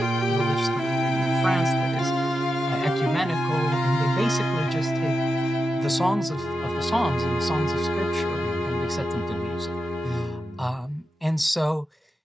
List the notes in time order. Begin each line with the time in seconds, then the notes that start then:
Already playing: A#2 G5
0.01 F4
0.22 G4
0.41 F4
0.79 C3 E4 G5
1.98 C#3 F4 F5
2.83 G4
3.06 D#4
3.27 C3 F4 G#5
3.72 F5 A#5
4.19 D#5 G#5
4.67 C3 E4 E5 G5
6.33 F2 F4 G#4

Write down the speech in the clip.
religious community in France that is uh, ecumenical, and they basically just take the songs of, of the Psalms and the songs of Scripture, Mm. and they set them to music. Mm. Um, and so